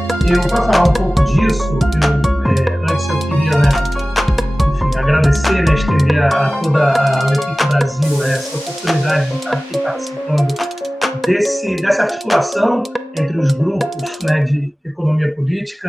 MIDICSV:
0, 0, Header, 1, 7, 480
1, 0, Start_track
1, 0, Key_signature, -4, "minor"
1, 0, Tempo, 428571
1, 1308, Time_signature, 4, 2, 24, 8
1, 16147, End_track
2, 0, Start_track
2, 0, Title_t, "Violin section"
2, 0, Program_c, 0, 48
2, 0, Note_on_c, 0, 77, 100
2, 1264, Note_off_c, 0, 77, 0
2, 3230, Note_on_c, 0, 80, 104
2, 3680, Note_off_c, 0, 80, 0
2, 3709, Note_on_c, 0, 82, 98
2, 4385, Note_off_c, 0, 82, 0
2, 4430, Note_on_c, 0, 80, 78
2, 5106, Note_off_c, 0, 80, 0
2, 7065, Note_on_c, 0, 79, 101
2, 7518, Note_off_c, 0, 79, 0
2, 7548, Note_on_c, 0, 77, 103
2, 8943, Note_off_c, 0, 77, 0
2, 16147, End_track
3, 0, Start_track
3, 0, Title_t, "Upright piano"
3, 0, Program_c, 1, 0
3, 108, Note_on_c, 1, 89, 91
3, 118, Note_on_c, 1, 77, 62
3, 308, Note_off_c, 1, 89, 0
3, 314, Note_off_c, 1, 77, 0
3, 346, Note_on_c, 1, 89, 97
3, 354, Note_on_c, 1, 77, 75
3, 547, Note_off_c, 1, 89, 0
3, 552, Note_off_c, 1, 77, 0
3, 587, Note_on_c, 1, 85, 79
3, 597, Note_on_c, 1, 73, 65
3, 788, Note_off_c, 1, 85, 0
3, 793, Note_off_c, 1, 73, 0
3, 825, Note_on_c, 1, 84, 85
3, 833, Note_on_c, 1, 72, 68
3, 1278, Note_off_c, 1, 84, 0
3, 1282, Note_off_c, 1, 72, 0
3, 1307, Note_on_c, 1, 85, 104
3, 1316, Note_on_c, 1, 73, 84
3, 1508, Note_off_c, 1, 85, 0
3, 1513, Note_off_c, 1, 73, 0
3, 1546, Note_on_c, 1, 84, 79
3, 1556, Note_on_c, 1, 72, 64
3, 1747, Note_off_c, 1, 84, 0
3, 1753, Note_off_c, 1, 72, 0
3, 1787, Note_on_c, 1, 85, 85
3, 1797, Note_on_c, 1, 73, 72
3, 1988, Note_off_c, 1, 85, 0
3, 1994, Note_off_c, 1, 73, 0
3, 2026, Note_on_c, 1, 89, 76
3, 2035, Note_on_c, 1, 77, 62
3, 2227, Note_off_c, 1, 89, 0
3, 2233, Note_off_c, 1, 77, 0
3, 2268, Note_on_c, 1, 89, 87
3, 2277, Note_on_c, 1, 77, 70
3, 2468, Note_off_c, 1, 89, 0
3, 2473, Note_off_c, 1, 77, 0
3, 2508, Note_on_c, 1, 85, 92
3, 2516, Note_on_c, 1, 73, 74
3, 2708, Note_off_c, 1, 85, 0
3, 2713, Note_off_c, 1, 73, 0
3, 2746, Note_on_c, 1, 84, 82
3, 2755, Note_on_c, 1, 72, 72
3, 3198, Note_off_c, 1, 84, 0
3, 3203, Note_off_c, 1, 72, 0
3, 3225, Note_on_c, 1, 85, 106
3, 3235, Note_on_c, 1, 73, 85
3, 3427, Note_off_c, 1, 85, 0
3, 3432, Note_off_c, 1, 73, 0
3, 3466, Note_on_c, 1, 84, 81
3, 3475, Note_on_c, 1, 72, 66
3, 3667, Note_off_c, 1, 84, 0
3, 3672, Note_off_c, 1, 72, 0
3, 3707, Note_on_c, 1, 85, 87
3, 3716, Note_on_c, 1, 73, 69
3, 3908, Note_off_c, 1, 85, 0
3, 3913, Note_off_c, 1, 73, 0
3, 3946, Note_on_c, 1, 89, 86
3, 3956, Note_on_c, 1, 77, 67
3, 4147, Note_off_c, 1, 89, 0
3, 4153, Note_off_c, 1, 77, 0
3, 4191, Note_on_c, 1, 89, 94
3, 4199, Note_on_c, 1, 77, 73
3, 4390, Note_off_c, 1, 89, 0
3, 4395, Note_off_c, 1, 77, 0
3, 4428, Note_on_c, 1, 85, 76
3, 4437, Note_on_c, 1, 73, 60
3, 4628, Note_off_c, 1, 85, 0
3, 4633, Note_off_c, 1, 73, 0
3, 4669, Note_on_c, 1, 84, 87
3, 4677, Note_on_c, 1, 72, 64
3, 5119, Note_off_c, 1, 84, 0
3, 5124, Note_off_c, 1, 72, 0
3, 5145, Note_on_c, 1, 85, 97
3, 5154, Note_on_c, 1, 73, 75
3, 5346, Note_off_c, 1, 85, 0
3, 5352, Note_off_c, 1, 73, 0
3, 5387, Note_on_c, 1, 84, 86
3, 5394, Note_on_c, 1, 72, 59
3, 5587, Note_off_c, 1, 84, 0
3, 5592, Note_off_c, 1, 72, 0
3, 5629, Note_on_c, 1, 85, 87
3, 5637, Note_on_c, 1, 73, 69
3, 5829, Note_off_c, 1, 85, 0
3, 5834, Note_off_c, 1, 73, 0
3, 5866, Note_on_c, 1, 89, 85
3, 5875, Note_on_c, 1, 77, 58
3, 6067, Note_off_c, 1, 89, 0
3, 6072, Note_off_c, 1, 77, 0
3, 6110, Note_on_c, 1, 89, 92
3, 6118, Note_on_c, 1, 77, 72
3, 6309, Note_off_c, 1, 89, 0
3, 6314, Note_off_c, 1, 77, 0
3, 6351, Note_on_c, 1, 85, 94
3, 6359, Note_on_c, 1, 73, 70
3, 6550, Note_off_c, 1, 85, 0
3, 6555, Note_off_c, 1, 73, 0
3, 6587, Note_on_c, 1, 84, 89
3, 6595, Note_on_c, 1, 72, 68
3, 7038, Note_off_c, 1, 84, 0
3, 7043, Note_off_c, 1, 72, 0
3, 7069, Note_on_c, 1, 85, 112
3, 7079, Note_on_c, 1, 73, 85
3, 7269, Note_off_c, 1, 85, 0
3, 7274, Note_off_c, 1, 73, 0
3, 7309, Note_on_c, 1, 84, 83
3, 7318, Note_on_c, 1, 72, 63
3, 7509, Note_off_c, 1, 84, 0
3, 7514, Note_off_c, 1, 72, 0
3, 7548, Note_on_c, 1, 85, 81
3, 7556, Note_on_c, 1, 73, 77
3, 7748, Note_off_c, 1, 85, 0
3, 7753, Note_off_c, 1, 73, 0
3, 7789, Note_on_c, 1, 89, 92
3, 7798, Note_on_c, 1, 77, 63
3, 7989, Note_off_c, 1, 89, 0
3, 7994, Note_off_c, 1, 77, 0
3, 8026, Note_on_c, 1, 89, 95
3, 8035, Note_on_c, 1, 77, 75
3, 8227, Note_off_c, 1, 89, 0
3, 8232, Note_off_c, 1, 77, 0
3, 8266, Note_on_c, 1, 85, 79
3, 8274, Note_on_c, 1, 73, 65
3, 8467, Note_off_c, 1, 85, 0
3, 8472, Note_off_c, 1, 73, 0
3, 8507, Note_on_c, 1, 84, 83
3, 8515, Note_on_c, 1, 72, 67
3, 8959, Note_off_c, 1, 84, 0
3, 8963, Note_off_c, 1, 72, 0
3, 8987, Note_on_c, 1, 73, 99
3, 8997, Note_on_c, 1, 61, 82
3, 9188, Note_off_c, 1, 73, 0
3, 9193, Note_off_c, 1, 61, 0
3, 9228, Note_on_c, 1, 72, 76
3, 9238, Note_on_c, 1, 60, 62
3, 9428, Note_off_c, 1, 72, 0
3, 9434, Note_off_c, 1, 60, 0
3, 9467, Note_on_c, 1, 73, 87
3, 9477, Note_on_c, 1, 61, 73
3, 9668, Note_off_c, 1, 73, 0
3, 9673, Note_off_c, 1, 61, 0
3, 9705, Note_on_c, 1, 77, 74
3, 9714, Note_on_c, 1, 65, 58
3, 9907, Note_off_c, 1, 77, 0
3, 9912, Note_off_c, 1, 65, 0
3, 9947, Note_on_c, 1, 77, 83
3, 9956, Note_on_c, 1, 65, 69
3, 10148, Note_off_c, 1, 77, 0
3, 10153, Note_off_c, 1, 65, 0
3, 10186, Note_on_c, 1, 73, 93
3, 10195, Note_on_c, 1, 61, 69
3, 10387, Note_off_c, 1, 73, 0
3, 10392, Note_off_c, 1, 61, 0
3, 10424, Note_on_c, 1, 72, 80
3, 10433, Note_on_c, 1, 60, 70
3, 10877, Note_off_c, 1, 72, 0
3, 10882, Note_off_c, 1, 60, 0
3, 10904, Note_on_c, 1, 73, 104
3, 10913, Note_on_c, 1, 61, 83
3, 11106, Note_off_c, 1, 73, 0
3, 11111, Note_off_c, 1, 61, 0
3, 11145, Note_on_c, 1, 72, 80
3, 11153, Note_on_c, 1, 60, 66
3, 11346, Note_off_c, 1, 72, 0
3, 11351, Note_off_c, 1, 60, 0
3, 11386, Note_on_c, 1, 73, 84
3, 11396, Note_on_c, 1, 61, 66
3, 11587, Note_off_c, 1, 73, 0
3, 11593, Note_off_c, 1, 61, 0
3, 11626, Note_on_c, 1, 77, 80
3, 11634, Note_on_c, 1, 65, 66
3, 11827, Note_off_c, 1, 77, 0
3, 11832, Note_off_c, 1, 65, 0
3, 11866, Note_on_c, 1, 77, 88
3, 11875, Note_on_c, 1, 65, 68
3, 12067, Note_off_c, 1, 77, 0
3, 12072, Note_off_c, 1, 65, 0
3, 12105, Note_on_c, 1, 73, 75
3, 12113, Note_on_c, 1, 61, 59
3, 12306, Note_off_c, 1, 73, 0
3, 12312, Note_off_c, 1, 61, 0
3, 12346, Note_on_c, 1, 72, 82
3, 12355, Note_on_c, 1, 60, 64
3, 12798, Note_off_c, 1, 72, 0
3, 12803, Note_off_c, 1, 60, 0
3, 12825, Note_on_c, 1, 73, 94
3, 12834, Note_on_c, 1, 61, 78
3, 13027, Note_off_c, 1, 73, 0
3, 13032, Note_off_c, 1, 61, 0
3, 13065, Note_on_c, 1, 72, 82
3, 13074, Note_on_c, 1, 60, 59
3, 13267, Note_off_c, 1, 72, 0
3, 13272, Note_off_c, 1, 60, 0
3, 13306, Note_on_c, 1, 73, 89
3, 13315, Note_on_c, 1, 61, 66
3, 13507, Note_off_c, 1, 73, 0
3, 13512, Note_off_c, 1, 61, 0
3, 13547, Note_on_c, 1, 77, 79
3, 13556, Note_on_c, 1, 65, 57
3, 13748, Note_off_c, 1, 77, 0
3, 13753, Note_off_c, 1, 65, 0
3, 13788, Note_on_c, 1, 77, 85
3, 13796, Note_on_c, 1, 65, 71
3, 13988, Note_off_c, 1, 77, 0
3, 13993, Note_off_c, 1, 65, 0
3, 14029, Note_on_c, 1, 73, 92
3, 14038, Note_on_c, 1, 61, 70
3, 14229, Note_off_c, 1, 73, 0
3, 14234, Note_off_c, 1, 61, 0
3, 14267, Note_on_c, 1, 72, 88
3, 14275, Note_on_c, 1, 60, 64
3, 14718, Note_off_c, 1, 72, 0
3, 14723, Note_off_c, 1, 60, 0
3, 14750, Note_on_c, 1, 73, 108
3, 14758, Note_on_c, 1, 61, 81
3, 14949, Note_off_c, 1, 73, 0
3, 14954, Note_off_c, 1, 61, 0
3, 14990, Note_on_c, 1, 72, 83
3, 14999, Note_on_c, 1, 60, 64
3, 15189, Note_off_c, 1, 72, 0
3, 15195, Note_off_c, 1, 60, 0
3, 15228, Note_on_c, 1, 73, 80
3, 15237, Note_on_c, 1, 61, 75
3, 15428, Note_off_c, 1, 73, 0
3, 15434, Note_off_c, 1, 61, 0
3, 15471, Note_on_c, 1, 77, 89
3, 15480, Note_on_c, 1, 65, 62
3, 15670, Note_off_c, 1, 77, 0
3, 15675, Note_off_c, 1, 65, 0
3, 15709, Note_on_c, 1, 77, 93
3, 15718, Note_on_c, 1, 65, 73
3, 15909, Note_off_c, 1, 77, 0
3, 15914, Note_off_c, 1, 65, 0
3, 15949, Note_on_c, 1, 73, 76
3, 15958, Note_on_c, 1, 61, 64
3, 16147, Note_off_c, 1, 61, 0
3, 16147, Note_off_c, 1, 73, 0
3, 16147, End_track
4, 0, Start_track
4, 0, Title_t, "Analog synth pad"
4, 0, Program_c, 2, 89
4, 0, Note_on_c, 2, 48, 87
4, 0, Note_on_c, 2, 56, 81
4, 0, Note_on_c, 2, 65, 97
4, 1264, Note_off_c, 2, 48, 0
4, 1308, Note_on_c, 2, 48, 86
4, 5104, Note_off_c, 2, 56, 0
4, 5149, Note_on_c, 2, 56, 77
4, 8943, Note_off_c, 2, 48, 0
4, 8943, Note_off_c, 2, 65, 0
4, 8950, Note_off_c, 2, 56, 0
4, 16147, End_track
5, 0, Start_track
5, 0, Title_t, "808-style bass"
5, 0, Program_c, 3, 38
5, 0, Note_on_c, 3, 41, 110
5, 190, Note_off_c, 3, 41, 0
5, 234, Note_on_c, 3, 29, 102
5, 926, Note_off_c, 3, 29, 0
5, 955, Note_on_c, 3, 29, 106
5, 1294, Note_off_c, 3, 29, 0
5, 1308, Note_on_c, 3, 29, 108
5, 1539, Note_off_c, 3, 29, 0
5, 1548, Note_on_c, 3, 29, 108
5, 2009, Note_off_c, 3, 29, 0
5, 2030, Note_on_c, 3, 36, 107
5, 2490, Note_off_c, 3, 36, 0
5, 2508, Note_on_c, 3, 36, 109
5, 2738, Note_off_c, 3, 36, 0
5, 2749, Note_on_c, 3, 41, 110
5, 4031, Note_off_c, 3, 41, 0
5, 4075, Note_on_c, 3, 29, 110
5, 4766, Note_off_c, 3, 29, 0
5, 4796, Note_on_c, 3, 29, 102
5, 5134, Note_off_c, 3, 29, 0
5, 5149, Note_on_c, 3, 29, 108
5, 5379, Note_off_c, 3, 29, 0
5, 5388, Note_on_c, 3, 29, 110
5, 5754, Note_on_c, 3, 41, 102
5, 5771, Note_off_c, 3, 29, 0
5, 5862, Note_off_c, 3, 41, 0
5, 5869, Note_on_c, 3, 36, 108
5, 6329, Note_off_c, 3, 36, 0
5, 6348, Note_on_c, 3, 29, 104
5, 6578, Note_off_c, 3, 29, 0
5, 6588, Note_on_c, 3, 41, 111
5, 7048, Note_off_c, 3, 41, 0
5, 16147, End_track
6, 0, Start_track
6, 0, Title_t, "Downlifter"
6, 0, Program_c, 4, 103
6, 8988, Note_on_c, 4, 60, 89
6, 12828, Note_off_c, 4, 60, 0
6, 16147, End_track
7, 0, Start_track
7, 0, Title_t, "Drums"
7, 107, Note_on_c, 9, 42, 77
7, 108, Note_on_c, 9, 37, 90
7, 219, Note_off_c, 9, 42, 0
7, 220, Note_off_c, 9, 37, 0
7, 234, Note_on_c, 9, 36, 99
7, 235, Note_on_c, 9, 42, 50
7, 310, Note_off_c, 9, 42, 0
7, 310, Note_on_c, 9, 42, 58
7, 346, Note_off_c, 9, 36, 0
7, 390, Note_off_c, 9, 42, 0
7, 390, Note_on_c, 9, 42, 67
7, 476, Note_off_c, 9, 42, 0
7, 476, Note_on_c, 9, 42, 73
7, 551, Note_off_c, 9, 42, 0
7, 551, Note_on_c, 9, 42, 80
7, 630, Note_off_c, 9, 42, 0
7, 630, Note_on_c, 9, 42, 89
7, 742, Note_off_c, 9, 42, 0
7, 827, Note_on_c, 9, 42, 64
7, 828, Note_on_c, 9, 39, 115
7, 939, Note_off_c, 9, 42, 0
7, 940, Note_off_c, 9, 39, 0
7, 955, Note_on_c, 9, 36, 108
7, 955, Note_on_c, 9, 42, 66
7, 1066, Note_off_c, 9, 42, 0
7, 1066, Note_on_c, 9, 42, 87
7, 1067, Note_off_c, 9, 36, 0
7, 1069, Note_on_c, 9, 37, 96
7, 1178, Note_off_c, 9, 42, 0
7, 1181, Note_off_c, 9, 37, 0
7, 1307, Note_on_c, 9, 42, 78
7, 1308, Note_on_c, 9, 36, 123
7, 1419, Note_off_c, 9, 42, 0
7, 1420, Note_off_c, 9, 36, 0
7, 1675, Note_on_c, 9, 42, 76
7, 1787, Note_off_c, 9, 42, 0
7, 2027, Note_on_c, 9, 42, 75
7, 2029, Note_on_c, 9, 36, 92
7, 2139, Note_off_c, 9, 42, 0
7, 2141, Note_off_c, 9, 36, 0
7, 2156, Note_on_c, 9, 42, 83
7, 2268, Note_off_c, 9, 42, 0
7, 2268, Note_on_c, 9, 42, 75
7, 2270, Note_on_c, 9, 39, 126
7, 2380, Note_off_c, 9, 42, 0
7, 2382, Note_off_c, 9, 39, 0
7, 2509, Note_on_c, 9, 36, 90
7, 2509, Note_on_c, 9, 42, 76
7, 2621, Note_off_c, 9, 36, 0
7, 2621, Note_off_c, 9, 42, 0
7, 2876, Note_on_c, 9, 42, 87
7, 2988, Note_off_c, 9, 42, 0
7, 2990, Note_on_c, 9, 37, 94
7, 3102, Note_off_c, 9, 37, 0
7, 3229, Note_on_c, 9, 42, 76
7, 3341, Note_off_c, 9, 42, 0
7, 3596, Note_on_c, 9, 42, 77
7, 3708, Note_off_c, 9, 42, 0
7, 3948, Note_on_c, 9, 42, 75
7, 4060, Note_off_c, 9, 42, 0
7, 4075, Note_on_c, 9, 36, 100
7, 4076, Note_on_c, 9, 42, 85
7, 4151, Note_off_c, 9, 42, 0
7, 4151, Note_on_c, 9, 42, 80
7, 4187, Note_off_c, 9, 36, 0
7, 4190, Note_on_c, 9, 39, 72
7, 4230, Note_off_c, 9, 42, 0
7, 4230, Note_on_c, 9, 42, 71
7, 4302, Note_off_c, 9, 39, 0
7, 4316, Note_off_c, 9, 42, 0
7, 4316, Note_on_c, 9, 42, 65
7, 4391, Note_off_c, 9, 42, 0
7, 4391, Note_on_c, 9, 42, 57
7, 4472, Note_off_c, 9, 42, 0
7, 4472, Note_on_c, 9, 42, 51
7, 4584, Note_off_c, 9, 42, 0
7, 4669, Note_on_c, 9, 42, 75
7, 4670, Note_on_c, 9, 39, 123
7, 4781, Note_off_c, 9, 42, 0
7, 4782, Note_off_c, 9, 39, 0
7, 4796, Note_on_c, 9, 36, 106
7, 4908, Note_off_c, 9, 36, 0
7, 4908, Note_on_c, 9, 42, 88
7, 4910, Note_on_c, 9, 37, 99
7, 5020, Note_off_c, 9, 42, 0
7, 5022, Note_off_c, 9, 37, 0
7, 5149, Note_on_c, 9, 36, 117
7, 5149, Note_on_c, 9, 42, 76
7, 5261, Note_off_c, 9, 36, 0
7, 5261, Note_off_c, 9, 42, 0
7, 5516, Note_on_c, 9, 42, 75
7, 5628, Note_off_c, 9, 42, 0
7, 5866, Note_on_c, 9, 42, 77
7, 5869, Note_on_c, 9, 36, 91
7, 5978, Note_off_c, 9, 42, 0
7, 5981, Note_off_c, 9, 36, 0
7, 5995, Note_on_c, 9, 42, 84
7, 6106, Note_off_c, 9, 42, 0
7, 6106, Note_on_c, 9, 42, 75
7, 6108, Note_on_c, 9, 39, 121
7, 6218, Note_off_c, 9, 42, 0
7, 6220, Note_off_c, 9, 39, 0
7, 6347, Note_on_c, 9, 42, 81
7, 6348, Note_on_c, 9, 36, 93
7, 6459, Note_off_c, 9, 42, 0
7, 6460, Note_off_c, 9, 36, 0
7, 6715, Note_on_c, 9, 42, 86
7, 6827, Note_off_c, 9, 42, 0
7, 6829, Note_on_c, 9, 37, 99
7, 6941, Note_off_c, 9, 37, 0
7, 7068, Note_on_c, 9, 42, 76
7, 7180, Note_off_c, 9, 42, 0
7, 7435, Note_on_c, 9, 42, 74
7, 7547, Note_off_c, 9, 42, 0
7, 7787, Note_on_c, 9, 42, 76
7, 7788, Note_on_c, 9, 37, 88
7, 7899, Note_off_c, 9, 42, 0
7, 7900, Note_off_c, 9, 37, 0
7, 7915, Note_on_c, 9, 42, 52
7, 7990, Note_off_c, 9, 42, 0
7, 7990, Note_on_c, 9, 42, 59
7, 8071, Note_off_c, 9, 42, 0
7, 8071, Note_on_c, 9, 42, 68
7, 8155, Note_off_c, 9, 42, 0
7, 8155, Note_on_c, 9, 42, 75
7, 8229, Note_off_c, 9, 42, 0
7, 8229, Note_on_c, 9, 42, 82
7, 8309, Note_off_c, 9, 42, 0
7, 8309, Note_on_c, 9, 42, 90
7, 8421, Note_off_c, 9, 42, 0
7, 8506, Note_on_c, 9, 42, 63
7, 8507, Note_on_c, 9, 39, 118
7, 8618, Note_off_c, 9, 42, 0
7, 8619, Note_off_c, 9, 39, 0
7, 8634, Note_on_c, 9, 42, 66
7, 8745, Note_off_c, 9, 42, 0
7, 8745, Note_on_c, 9, 42, 85
7, 8748, Note_on_c, 9, 37, 96
7, 8857, Note_off_c, 9, 42, 0
7, 8860, Note_off_c, 9, 37, 0
7, 8987, Note_on_c, 9, 42, 75
7, 9099, Note_off_c, 9, 42, 0
7, 9355, Note_on_c, 9, 42, 74
7, 9467, Note_off_c, 9, 42, 0
7, 9706, Note_on_c, 9, 42, 74
7, 9818, Note_off_c, 9, 42, 0
7, 9834, Note_on_c, 9, 42, 81
7, 9946, Note_off_c, 9, 42, 0
7, 9946, Note_on_c, 9, 42, 73
7, 9948, Note_on_c, 9, 39, 120
7, 10058, Note_off_c, 9, 42, 0
7, 10060, Note_off_c, 9, 39, 0
7, 10187, Note_on_c, 9, 42, 78
7, 10299, Note_off_c, 9, 42, 0
7, 10554, Note_on_c, 9, 42, 83
7, 10666, Note_off_c, 9, 42, 0
7, 10669, Note_on_c, 9, 37, 96
7, 10781, Note_off_c, 9, 37, 0
7, 10906, Note_on_c, 9, 42, 78
7, 11018, Note_off_c, 9, 42, 0
7, 11274, Note_on_c, 9, 42, 74
7, 11386, Note_off_c, 9, 42, 0
7, 11625, Note_on_c, 9, 42, 75
7, 11737, Note_off_c, 9, 42, 0
7, 11755, Note_on_c, 9, 42, 82
7, 11830, Note_off_c, 9, 42, 0
7, 11830, Note_on_c, 9, 42, 75
7, 11869, Note_on_c, 9, 39, 72
7, 11910, Note_off_c, 9, 42, 0
7, 11910, Note_on_c, 9, 42, 71
7, 11981, Note_off_c, 9, 39, 0
7, 11995, Note_off_c, 9, 42, 0
7, 11995, Note_on_c, 9, 42, 62
7, 12070, Note_off_c, 9, 42, 0
7, 12070, Note_on_c, 9, 42, 56
7, 12149, Note_off_c, 9, 42, 0
7, 12149, Note_on_c, 9, 42, 48
7, 12261, Note_off_c, 9, 42, 0
7, 12346, Note_on_c, 9, 42, 71
7, 12347, Note_on_c, 9, 39, 119
7, 12458, Note_off_c, 9, 42, 0
7, 12459, Note_off_c, 9, 39, 0
7, 12585, Note_on_c, 9, 42, 85
7, 12588, Note_on_c, 9, 37, 96
7, 12697, Note_off_c, 9, 42, 0
7, 12700, Note_off_c, 9, 37, 0
7, 12827, Note_on_c, 9, 42, 74
7, 12939, Note_off_c, 9, 42, 0
7, 13193, Note_on_c, 9, 42, 75
7, 13305, Note_off_c, 9, 42, 0
7, 13545, Note_on_c, 9, 42, 74
7, 13657, Note_off_c, 9, 42, 0
7, 13673, Note_on_c, 9, 42, 81
7, 13785, Note_off_c, 9, 42, 0
7, 13785, Note_on_c, 9, 42, 72
7, 13787, Note_on_c, 9, 39, 122
7, 13897, Note_off_c, 9, 42, 0
7, 13899, Note_off_c, 9, 39, 0
7, 14026, Note_on_c, 9, 42, 78
7, 14138, Note_off_c, 9, 42, 0
7, 14394, Note_on_c, 9, 42, 82
7, 14506, Note_off_c, 9, 42, 0
7, 14508, Note_on_c, 9, 37, 95
7, 14620, Note_off_c, 9, 37, 0
7, 14747, Note_on_c, 9, 42, 73
7, 14859, Note_off_c, 9, 42, 0
7, 15115, Note_on_c, 9, 42, 73
7, 15227, Note_off_c, 9, 42, 0
7, 15466, Note_on_c, 9, 42, 73
7, 15467, Note_on_c, 9, 37, 85
7, 15578, Note_off_c, 9, 42, 0
7, 15579, Note_off_c, 9, 37, 0
7, 15595, Note_on_c, 9, 42, 52
7, 15672, Note_off_c, 9, 42, 0
7, 15672, Note_on_c, 9, 42, 55
7, 15752, Note_off_c, 9, 42, 0
7, 15752, Note_on_c, 9, 42, 67
7, 15837, Note_off_c, 9, 42, 0
7, 15837, Note_on_c, 9, 42, 73
7, 15911, Note_off_c, 9, 42, 0
7, 15911, Note_on_c, 9, 42, 76
7, 15991, Note_off_c, 9, 42, 0
7, 15991, Note_on_c, 9, 42, 86
7, 16103, Note_off_c, 9, 42, 0
7, 16147, End_track
0, 0, End_of_file